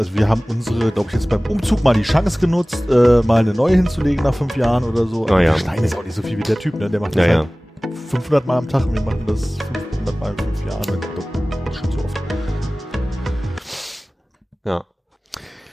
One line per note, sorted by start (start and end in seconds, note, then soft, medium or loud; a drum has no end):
0.03 shaker soft
0.17 0.39 G#3 medium
0.17 0.39 D#4 medium
0.17 0.39 E4 medium
0.17 0.30 A4 medium
0.17 0.39 B4 medium
0.17 0.30 C#5 medium
0.17 finger snap medium
0.17 kick loud
0.17 cross-stick medium
0.17 low bongo medium
0.17 shaker medium
0.35 shaker medium
0.49 high bongo medium
0.49 shaker medium
0.67 0.86 G#3 medium
0.67 0.86 D#4 medium
0.67 0.86 E4 medium
0.67 0.77 G#4 medium
0.67 0.77 B4 medium
0.67 0.86 B4 medium
0.67 mid tom loud
0.67 shaker medium
0.81 0.94 E4 medium
0.81 0.93 G#4 medium
0.81 finger snap medium
0.81 cross-stick medium
0.81 low bongo soft
0.81 shaker medium
0.99 low bongo medium
0.99 shaker medium
1.13 1.53 E1 loud
1.13 1.35 G#3 medium
1.13 1.35 D#4 medium
1.13 1.35 E4 medium
1.13 1.35 B4 loud
1.13 kick loud
1.13 low conga medium
1.13 shaker medium
1.31 1.41 B4 medium
1.31 1.41 D#5 medium
1.31 shaker medium
1.45 1.58 G#4 medium
1.45 1.57 B4 medium
1.45 high bongo medium
1.45 low conga medium
1.62 2.00 G#1 medium
1.62 1.82 G#3 medium
1.62 1.82 D#4 medium
1.62 1.82 E4 medium
1.62 1.82 B4 medium
1.62 kick loud
1.62 shaker medium
1.77 high bongo medium
1.77 shaker medium
1.94 2.05 A4 medium
1.94 2.04 C#5 medium
1.94 finger snap medium
1.94 cross-stick medium
1.94 shaker medium
2.09 2.49 G#1 medium
2.09 2.30 G#3 medium
2.09 2.30 D#4 medium
2.09 2.30 E4 medium
2.09 2.31 B4 medium
2.09 2.22 B4 medium
2.09 2.21 D#5 medium
2.09 finger snap medium
2.09 kick medium
2.09 cross-stick medium
2.27 shaker soft
2.41 low conga medium
2.41 shaker medium
2.58 shaker soft
2.73 2.94 G#3 medium
2.73 2.94 D#4 medium
2.73 2.94 E4 medium
2.73 2.85 A4 medium
2.73 2.94 B4 medium
2.73 2.85 C#5 medium
2.73 finger snap medium
2.73 kick medium
2.73 cross-stick medium
2.73 low bongo medium
2.73 shaker medium
2.91 shaker medium
3.05 3.27 G#4 medium
3.05 3.27 B4 medium
3.05 kick loud
3.05 high bongo medium
3.05 shaker medium
3.22 mid tom loud
3.22 shaker soft
3.36 3.58 G#3 medium
3.36 3.58 D#4 medium
3.36 3.58 E4 medium
3.36 3.58 B4 medium
3.36 finger snap medium
3.36 cross-stick medium
3.36 low bongo soft
3.36 shaker medium
3.54 low bongo medium
3.54 shaker medium
3.68 4.18 E1 loud
3.68 3.90 A3 medium
3.68 3.90 D#4 medium
3.68 3.90 F#4 medium
3.68 3.90 B4 loud
3.68 kick loud
3.68 low conga medium
3.68 shaker medium
3.86 3.97 B4 medium
3.86 3.96 D#5 medium
3.86 shaker medium
4.00 4.13 G#4 medium
4.00 4.13 B4 medium
4.00 high bongo medium
4.00 low conga medium
4.18 4.55 F#1 medium
4.18 4.37 A3 medium
4.18 4.37 D#4 medium
4.18 4.37 F#4 medium
4.18 4.37 B4 medium
4.18 kick loud
4.18 shaker medium
4.32 high bongo medium
4.32 shaker medium
4.50 4.60 A4 medium
4.50 4.60 C#5 medium
4.50 finger snap medium
4.50 cross-stick medium
4.50 shaker medium
4.64 5.04 F#1 medium
4.64 4.86 A3 medium
4.64 4.86 D#4 medium
4.64 4.86 F#4 medium
4.64 4.86 B4 medium
4.64 4.77 B4 medium
4.64 4.76 D#5 medium
4.64 finger snap medium
4.64 cross-stick medium
4.82 shaker soft
4.96 low conga medium
4.96 shaker medium
5.14 shaker soft
5.28 5.49 A3 medium
5.28 5.50 D#4 medium
5.28 5.50 F#4 medium
5.28 5.41 A4 medium
5.28 5.50 B4 medium
5.28 5.40 C#5 medium
5.28 finger snap medium
5.28 kick loud
5.28 cross-stick medium
5.28 low bongo medium
5.28 shaker medium
5.46 shaker medium
5.60 high bongo medium
5.60 shaker medium
5.77 5.97 A3 medium
5.77 5.97 D#4 medium
5.77 5.97 F#4 medium
5.77 5.88 G#4 medium
5.77 5.87 B4 medium
5.77 5.97 B4 medium
5.77 mid tom loud
5.77 shaker medium
5.92 6.05 F#4 medium
5.92 6.04 A4 medium
5.92 finger snap medium
5.92 cross-stick medium
5.92 low bongo soft
5.92 shaker medium
6.10 low bongo medium
6.10 shaker medium
6.24 6.45 E3 medium
6.24 6.45 A3 medium
6.24 6.45 C4 medium
6.24 6.45 E4 medium
6.24 6.45 B4 loud
6.42 6.52 E4 medium
6.42 6.51 G#4 medium
6.56 6.68 G#4 medium
6.56 6.68 B4 medium
6.73 6.92 E3 medium
6.73 6.92 A3 medium
6.73 6.92 C4 medium
6.73 6.93 E4 medium
6.73 6.93 B4 medium
7.05 7.16 F#4 medium
7.05 7.15 A4 medium
7.19 7.41 E3 medium
7.19 7.41 A3 medium
7.19 7.41 C4 medium
7.19 7.41 E4 medium
7.19 7.32 E4 medium
7.19 7.32 G#4 medium
7.19 7.41 B4 medium
7.83 8.05 E3 medium
7.83 8.05 A3 medium
7.83 8.05 C4 medium
7.83 8.05 E4 medium
7.83 7.96 F#4 medium
7.83 7.96 A4 medium
7.83 8.05 B4 medium
8.15 8.38 E4 medium
8.15 8.37 B4 medium
8.47 8.69 E3 medium
8.47 8.69 A3 medium
8.47 8.69 C4 medium
8.47 8.69 E4 medium
8.47 8.69 B4 medium
8.79 9.19 E1 loud
8.79 13.59 E3 medium
8.79 9.00 G#3 medium
8.79 13.59 B3 medium
8.79 9.01 D#4 medium
8.79 13.59 D#4 medium
8.79 9.01 E4 medium
8.79 13.59 F#4 medium
8.79 13.59 G#4 medium
8.79 9.01 B4 loud
8.79 kick loud
8.79 low conga medium
8.79 shaker medium
8.97 9.07 B4 medium
8.97 9.07 D#5 medium
8.97 shaker medium
9.11 9.24 G#4 medium
9.11 9.23 B4 medium
9.11 high bongo medium
9.11 low conga medium
9.28 9.80 F#1 medium
9.28 9.48 G#3 medium
9.28 9.48 D#4 medium
9.28 9.48 E4 medium
9.28 9.48 B4 medium
9.28 kick loud
9.28 low bongo medium
9.28 shaker medium
9.43 high bongo medium
9.43 shaker medium
9.60 9.71 A4 medium
9.60 9.70 C#5 medium
9.60 finger snap medium
9.60 cross-stick medium
9.60 shaker medium
9.75 9.96 G#3 medium
9.75 9.96 D#4 medium
9.75 9.96 E4 medium
9.75 9.97 B4 medium
9.75 9.87 B4 medium
9.75 9.87 D#5 medium
9.75 finger snap medium
9.75 cross-stick medium
9.92 10.30 G#1 medium
9.92 high bongo medium
9.92 shaker soft
10.07 low conga medium
10.07 shaker medium
10.24 shaker soft
10.38 10.78 G#1 medium
10.38 10.60 G#3 medium
10.38 10.60 D#4 medium
10.38 10.60 E4 medium
10.38 10.51 A4 medium
10.38 10.60 B4 medium
10.38 10.51 C#5 loud
10.38 finger snap medium
10.38 kick loud
10.38 cross-stick loud
10.38 low bongo medium
10.38 shaker medium
10.57 shaker medium
10.71 high bongo medium
10.71 shaker medium
10.88 11.07 G#3 medium
10.88 11.07 D#4 medium
10.88 11.07 E4 medium
10.88 10.99 G#4 medium
10.88 10.98 B4 medium
10.88 11.07 B4 medium
10.88 mid tom loud
10.88 shaker medium
11.02 11.15 E4 medium
11.02 11.15 G#4 medium
11.02 finger snap medium
11.02 cross-stick medium
11.02 low bongo soft
11.02 shaker medium
11.20 low bongo medium
11.20 shaker medium
11.34 11.74 E1 loud
11.34 11.56 G#3 medium
11.34 11.56 D#4 medium
11.34 11.56 E4 medium
11.34 11.56 B4 loud
11.34 kick loud
11.34 low conga medium
11.34 shaker medium
11.52 11.62 B4 medium
11.52 11.62 D#5 medium
11.52 shaker medium
11.66 11.79 G#4 medium
11.66 11.78 B4 medium
11.66 high bongo medium
11.66 low conga medium
11.84 12.35 F#1 medium
11.84 12.03 G#3 medium
11.84 12.03 D#4 medium
11.84 12.03 E4 medium
11.84 12.03 B4 medium
11.84 kick loud
11.84 low bongo medium
11.84 shaker medium
11.98 high bongo medium
11.98 shaker medium
12.16 12.26 A4 medium
12.16 12.26 C#5 medium
12.16 finger snap medium
12.16 cross-stick loud
12.16 shaker medium
12.30 12.52 G#3 medium
12.30 12.52 D#4 medium
12.30 12.52 E4 medium
12.30 12.52 B4 medium
12.30 12.43 B4 medium
12.30 12.42 D#5 medium
12.30 finger snap medium
12.30 kick medium
12.30 cross-stick medium
12.48 12.73 G#1 loud
12.48 high bongo medium
12.48 shaker medium
12.62 low conga medium
12.62 shaker medium
12.79 shaker soft
12.94 13.34 B1 medium
12.94 13.15 G#3 medium
12.94 13.15 D#4 medium
12.94 13.16 E4 medium
12.94 13.07 A4 medium
12.94 13.16 B4 medium
12.94 13.06 C#5 medium
12.94 finger snap medium
12.94 kick loud
12.94 cross-stick loud
12.94 low bongo medium
12.94 shaker medium
13.12 shaker medium
13.26 13.48 G#4 medium
13.26 13.48 B4 medium
13.26 kick loud
13.26 high bongo medium
13.26 shaker medium
13.43 mid tom loud
13.43 shaker medium